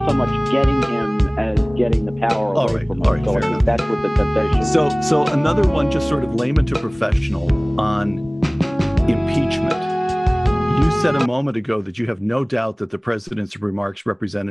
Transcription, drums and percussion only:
0.09 closed hi-hat medium
0.27 cross-stick soft
0.46 closed hi-hat medium
0.64 kick medium
0.82 cross-stick medium
0.82 closed hi-hat medium
1.20 kick medium
1.20 closed hi-hat medium
1.57 kick medium
1.57 closed hi-hat medium
1.93 kick medium
1.93 closed hi-hat medium
2.30 cross-stick medium
2.30 closed hi-hat medium
2.68 closed hi-hat medium
3.04 kick loud
3.04 closed hi-hat medium
3.24 cross-stick soft
3.42 closed hi-hat medium
3.60 kick medium
3.78 cross-stick loud
3.78 closed hi-hat medium
4.16 kick medium
4.16 closed hi-hat medium
4.53 kick medium
4.53 closed hi-hat medium
4.90 closed hi-hat medium
5.26 cross-stick medium
5.26 closed hi-hat medium
5.64 kick medium
5.64 closed hi-hat medium
6.01 closed hi-hat medium
6.38 closed hi-hat medium
6.56 kick medium
6.74 cross-stick loud
6.74 closed hi-hat medium
7.12 kick medium
7.12 open hi-hat soft
7.50 kick medium
8.42 snare medium
8.60 snare medium
8.79 snare medium
8.97 kick loud
8.97 closed hi-hat medium
9.34 closed hi-hat medium
9.53 closed hi-hat soft
9.70 cross-stick loud
9.70 closed hi-hat medium
9.90 closed hi-hat soft
10.09 closed hi-hat medium
10.27 kick medium
10.27 closed hi-hat soft
10.46 kick medium
10.46 closed hi-hat medium
10.82 kick medium
10.82 closed hi-hat medium
11.02 closed hi-hat soft
11.19 cross-stick loud
11.19 closed hi-hat medium

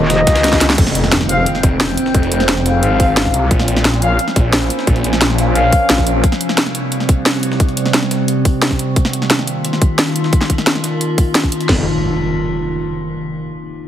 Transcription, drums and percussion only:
0.10 snare loud
0.10 closed hi-hat medium
0.27 kick loud
0.27 snare loud
0.27 closed hi-hat loud
0.27 closed hi-hat medium
0.36 snare loud
0.36 closed hi-hat medium
0.44 snare medium
0.44 closed hi-hat medium
0.48 snare medium
0.48 closed hi-hat medium
0.53 kick medium
0.53 snare medium
0.53 snare loud
0.53 closed hi-hat medium
0.61 snare medium
0.61 closed hi-hat loud
0.61 closed hi-hat medium
0.70 snare medium
0.70 closed hi-hat medium
0.78 kick loud
0.78 closed hi-hat medium
0.78 crash loud
0.87 snare medium
0.95 closed hi-hat medium
1.04 snare soft
1.12 snare loud
1.12 closed hi-hat medium
1.21 snare soft
1.21 closed hi-hat soft
1.29 closed hi-hat medium
1.29 closed hi-hat loud
1.46 closed hi-hat medium
1.55 snare soft
1.63 kick loud
1.63 closed hi-hat medium
1.80 snare loud
1.80 closed hi-hat medium
1.97 closed hi-hat medium
1.97 closed hi-hat loud
2.06 snare medium
2.15 kick loud
2.15 closed hi-hat medium
2.23 closed hi-hat soft
2.32 closed hi-hat medium
2.40 snare medium
2.40 closed hi-hat soft
2.49 snare loud
2.49 closed hi-hat medium
2.57 snare soft
2.66 snare soft
2.66 closed hi-hat medium
2.83 closed hi-hat medium
3.00 kick loud
3.00 closed hi-hat medium
3.00 open hi-hat medium
3.17 snare loud
3.17 closed hi-hat medium
3.25 kick medium
3.25 snare medium
3.34 closed hi-hat medium
3.51 kick loud
3.51 closed hi-hat medium
3.59 snare medium
3.68 closed hi-hat medium
3.77 snare soft
3.85 snare loud
3.85 closed hi-hat medium
3.94 snare soft
3.94 closed hi-hat soft
4.02 closed hi-hat medium
4.19 closed hi-hat medium
4.28 snare soft
4.36 kick loud
4.36 closed hi-hat medium
4.53 snare loud
4.53 closed hi-hat medium
4.70 closed hi-hat medium
4.79 snare medium
4.87 kick loud
4.87 closed hi-hat medium
4.96 closed hi-hat soft
5.04 closed hi-hat medium
5.13 snare soft
5.13 closed hi-hat soft
5.21 snare loud
5.21 closed hi-hat medium
5.30 snare soft
5.38 snare soft
5.38 closed hi-hat medium
5.55 closed hi-hat medium
5.72 kick loud
5.72 closed hi-hat medium
5.72 open hi-hat medium
5.90 snare loud
5.90 closed hi-hat medium
5.98 kick medium
5.98 snare medium
6.07 closed hi-hat medium
6.24 kick loud
6.24 closed hi-hat medium
6.32 snare medium
6.41 closed hi-hat medium
6.49 snare soft
6.58 snare loud
6.58 closed hi-hat medium
6.66 snare soft
6.66 closed hi-hat soft
6.75 closed hi-hat medium
6.92 closed hi-hat medium
7.00 snare soft
7.09 kick loud
7.09 closed hi-hat medium
7.26 snare loud
7.26 closed hi-hat medium
7.43 closed hi-hat medium
7.51 snare medium
7.60 kick loud
7.60 closed hi-hat medium
7.69 closed hi-hat soft
7.77 closed hi-hat medium
7.86 snare soft
7.86 closed hi-hat soft
7.94 snare loud
7.94 closed hi-hat medium
8.03 snare soft
8.11 snare soft
8.11 closed hi-hat medium
8.28 closed hi-hat medium
8.45 kick loud
8.45 closed hi-hat medium
8.45 open hi-hat medium
8.62 snare loud
8.62 closed hi-hat medium
8.71 kick medium
8.71 snare medium
8.79 closed hi-hat medium
8.96 kick loud
8.96 closed hi-hat medium
9.05 snare soft
9.13 closed hi-hat medium
9.22 snare soft
9.30 snare loud
9.30 closed hi-hat medium
9.39 snare soft
9.39 closed hi-hat soft
9.47 closed hi-hat loud
9.47 closed hi-hat medium
9.65 closed hi-hat medium
9.73 snare soft
9.82 kick loud
9.82 closed hi-hat medium
9.99 snare loud
9.99 closed hi-hat medium
10.16 closed hi-hat medium
10.16 closed hi-hat loud
10.24 snare soft
10.33 kick loud
10.33 closed hi-hat medium
10.41 snare soft
10.41 snare medium
10.41 closed hi-hat soft
10.50 kick medium
10.50 closed hi-hat medium
10.58 snare soft
10.58 closed hi-hat soft
10.67 snare loud
10.67 closed hi-hat medium
10.75 snare soft
10.84 snare soft
10.84 closed hi-hat loud
10.84 closed hi-hat medium
11.01 closed hi-hat medium
11.18 kick medium
11.18 closed hi-hat loud
11.18 open hi-hat medium
11.35 snare loud
11.35 closed hi-hat medium
11.44 kick medium
11.52 closed hi-hat medium
11.52 closed hi-hat loud
11.61 closed hi-hat medium
11.69 kick loud
11.69 snare loud
11.69 crash medium

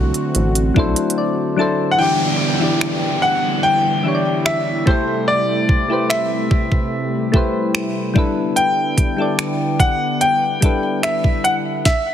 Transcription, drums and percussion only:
0.14 closed hi-hat soft
0.35 closed hi-hat medium
0.55 closed hi-hat medium
0.76 kick medium
0.96 closed hi-hat medium
1.10 closed hi-hat medium
2.81 finger snap loud
4.46 finger snap loud
4.87 kick loud
5.69 kick medium
6.10 finger snap loud
6.51 kick medium
6.72 kick medium
7.34 kick medium
7.75 finger snap loud
8.16 kick loud
8.57 closed hi-hat medium
8.98 kick medium
8.98 closed hi-hat medium
9.39 finger snap loud
9.39 closed hi-hat medium
9.80 kick medium
9.80 closed hi-hat medium
10.21 closed hi-hat medium
10.62 kick medium
10.62 closed hi-hat medium
11.03 finger snap loud
11.03 closed hi-hat medium
11.24 kick medium
11.45 closed hi-hat medium
11.85 kick loud
11.85 snare medium

